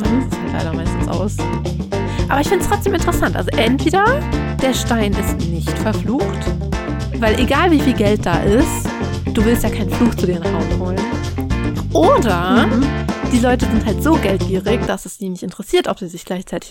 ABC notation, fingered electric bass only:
X:1
M:4/4
L:1/16
Q:"Swing 16ths" 1/4=113
K:Gm
V:1 name="Fingered electric bass" clef=bass
G,,,2 z F,,,3 B,,,2 G,,,3 D,,2 z G,,,2 | G,,,2 z F,,,3 B,,,2 G,,,3 D,,2 z C,,2 | D,,2 z C,,3 F,,2 D,,3 A,,,2 z D,,2 | D,,2 z C,,3 F,,2 D,,3 A,,,2 z D,,2 |
G,,,2 z F,,,3 B,,,2 G,,,3 D,,2 z G,,,2 | G,,,2 z F,,,3 B,,,2 G,,,3 D,,2 z G,,,2 | D,,2 z C,,3 F,,2 D,,3 A,,,2 z D,,2 |]